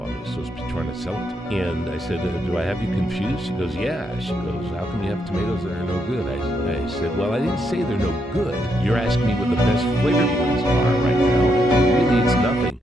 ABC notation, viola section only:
X:1
M:3/4
L:1/16
Q:1/4=85
K:none
V:1 name="Viola section"
B B B B B z B z B B z B | B B B B B z B z B B z B | ^G G G G G z G z G G z G | ^G G G G G z G z G G z G |
B B B B B z B z B B z B | B B B B B z B z B B z B |]